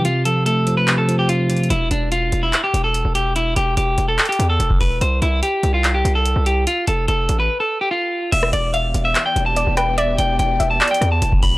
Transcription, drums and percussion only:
0.05 closed hi-hat
0.25 closed hi-hat
0.46 closed hi-hat
0.67 closed hi-hat
0.88 clap, closed hi-hat
1.09 closed hi-hat
1.29 closed hi-hat
1.50 closed hi-hat, open hi-hat
1.57 closed hi-hat
1.63 closed hi-hat
1.70 closed hi-hat
1.91 closed hi-hat
2.12 closed hi-hat
2.32 closed hi-hat
2.53 clap, closed hi-hat
2.74 closed hi-hat
2.94 closed hi-hat
3.15 closed hi-hat
3.36 closed hi-hat
3.56 closed hi-hat
3.77 closed hi-hat
3.98 closed hi-hat
4.19 clap, closed hi-hat
4.26 closed hi-hat
4.32 closed hi-hat
4.40 closed hi-hat
4.60 closed hi-hat
4.70 kick
4.81 open hi-hat
5.01 closed hi-hat
5.22 closed hi-hat
5.43 closed hi-hat
5.63 closed hi-hat
5.84 clap, closed hi-hat
6.05 closed hi-hat
6.26 closed hi-hat
6.46 closed hi-hat
6.67 closed hi-hat
6.87 closed hi-hat
7.08 closed hi-hat
7.29 closed hi-hat
8.32 closed hi-hat, crash
8.43 cross-stick
8.53 closed hi-hat
8.74 closed hi-hat
8.94 closed hi-hat
9.15 clap, closed hi-hat
9.36 closed hi-hat
9.56 closed hi-hat
9.77 cross-stick, closed hi-hat
9.98 closed hi-hat
10.18 closed hi-hat
10.39 closed hi-hat
10.60 closed hi-hat
10.81 clap, closed hi-hat
10.88 closed hi-hat
10.94 closed hi-hat
11.01 cross-stick, closed hi-hat
11.22 closed hi-hat
11.32 kick
11.43 open hi-hat

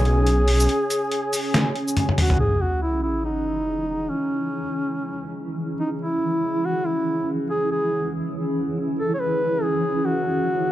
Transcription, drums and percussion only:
0.05 closed hi-hat
0.27 closed hi-hat
0.48 open hi-hat
0.60 shaker
0.69 closed hi-hat
0.90 closed hi-hat, shaker
1.12 closed hi-hat
1.33 open hi-hat, shaker
1.54 snare, closed hi-hat
1.76 closed hi-hat
1.88 shaker
1.97 closed hi-hat, high tom
2.09 high tom
2.18 open hi-hat, mid tom
2.30 mid tom

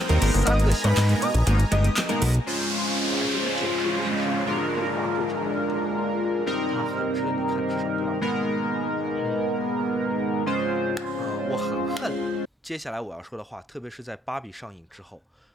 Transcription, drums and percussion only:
0.09 closed hi-hat
0.22 closed hi-hat
0.34 closed hi-hat
0.47 closed hi-hat
0.60 closed hi-hat
0.72 closed hi-hat
0.84 closed hi-hat
0.97 snare, clap, closed hi-hat
1.09 closed hi-hat
1.22 closed hi-hat
1.34 closed hi-hat
1.47 closed hi-hat
1.60 closed hi-hat
1.72 closed hi-hat
1.84 closed hi-hat
1.97 snare, clap, closed hi-hat
2.09 closed hi-hat
2.22 open hi-hat
2.34 closed hi-hat
10.97 finger snap
11.97 finger snap

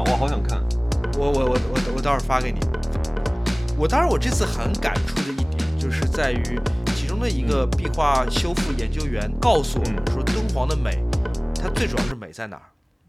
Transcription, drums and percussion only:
0.07 snare, closed hi-hat
0.28 closed hi-hat
0.49 closed hi-hat
0.71 closed hi-hat
0.92 kick, closed hi-hat
1.04 cross-stick
1.13 closed hi-hat
1.34 closed hi-hat
1.47 cross-stick
1.56 kick, cross-stick, snare, closed hi-hat
1.77 snare, closed hi-hat
1.89 cross-stick
1.98 closed hi-hat
2.19 closed hi-hat
2.41 closed hi-hat
2.62 kick, closed hi-hat
2.74 cross-stick
2.83 closed hi-hat
2.95 kick
3.04 closed hi-hat
3.17 cross-stick
3.26 kick, cross-stick, closed hi-hat
3.47 snare, closed hi-hat
3.68 closed hi-hat
3.90 closed hi-hat
4.11 closed hi-hat
4.32 kick, closed hi-hat
4.44 cross-stick
4.53 closed hi-hat
4.66 kick
4.75 closed hi-hat
4.87 cross-stick
4.96 kick, cross-stick, snare, closed hi-hat
5.17 snare, closed hi-hat
5.29 cross-stick
5.38 kick, closed hi-hat
5.60 snare, closed hi-hat
5.81 closed hi-hat
6.02 kick, closed hi-hat
6.14 cross-stick
6.24 closed hi-hat
6.36 kick
6.45 closed hi-hat
6.57 cross-stick
6.66 kick, cross-stick, closed hi-hat
6.87 snare, closed hi-hat
7.09 closed hi-hat
7.30 closed hi-hat
7.51 closed hi-hat
7.73 kick, closed hi-hat
7.85 cross-stick
7.94 closed hi-hat
8.15 closed hi-hat
8.27 cross-stick
8.36 kick, cross-stick, snare, closed hi-hat
8.58 snare, closed hi-hat
8.70 cross-stick
8.79 closed hi-hat
9.00 closed hi-hat
9.21 closed hi-hat
9.43 kick, closed hi-hat
9.55 cross-stick
9.64 closed hi-hat
9.76 kick
9.85 closed hi-hat
9.98 cross-stick
10.07 kick, cross-stick, closed hi-hat
10.28 snare, closed hi-hat
10.49 closed hi-hat
10.71 closed hi-hat
10.92 closed hi-hat
11.13 kick, closed hi-hat
11.25 cross-stick
11.35 closed hi-hat
11.56 closed hi-hat
11.68 cross-stick
11.77 kick, cross-stick, snare, closed hi-hat
11.98 snare, closed hi-hat

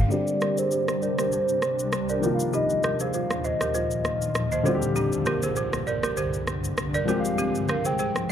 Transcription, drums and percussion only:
0.11 shaker
0.27 shaker
0.41 cross-stick, shaker
0.58 shaker
0.71 shaker
0.88 cross-stick, shaker
1.02 shaker
1.19 cross-stick, shaker
1.32 shaker
1.49 shaker
1.62 cross-stick, shaker
1.79 shaker
1.92 cross-stick, shaker
2.09 shaker
2.23 shaker
2.40 shaker
2.53 shaker
2.70 shaker
2.83 cross-stick, shaker
3.00 shaker
3.13 shaker
3.31 cross-stick, shaker
3.44 shaker
3.61 cross-stick, shaker
3.75 shaker
3.91 shaker
4.05 cross-stick, shaker
4.22 shaker
4.35 cross-stick, shaker
4.52 shaker
4.66 shaker
4.82 shaker
4.96 shaker
5.12 shaker
5.26 cross-stick, shaker
5.43 shaker
5.56 shaker
5.73 cross-stick, shaker
5.87 shaker
6.03 cross-stick, shaker
6.17 shaker
6.34 shaker
6.47 cross-stick, shaker
6.64 shaker
6.78 cross-stick, shaker
6.94 shaker
7.08 shaker
7.25 shaker
7.38 shaker
7.55 shaker
7.68 cross-stick, shaker
7.85 shaker
7.99 shaker
8.16 cross-stick, shaker

